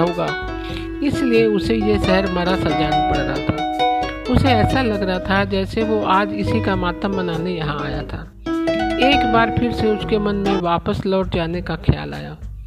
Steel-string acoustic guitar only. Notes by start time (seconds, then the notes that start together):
Already playing: F#4
0.02 F#2
0.48 E4
0.69 F#3
1.14 E4
1.36 C#3
1.81 F#4
2.02 F#3
2.46 E4
2.68 B2 F#3 D#4
3.14 D#4
3.35 F#3
3.79 B4
4.01 F#3
4.46 D#4
4.69 F#3
5.14 D#4
5.36 B2
5.81 D#4
6.02 F#3
6.47 B4
6.67 F#3
7.13 A4
7.34 F#3
7.79 D#4
8.00 F#2
8.46 E4
8.67 F#3
9.12 A#4
9.34 C#3
9.78 F#4
10.00 F#3
10.45 E4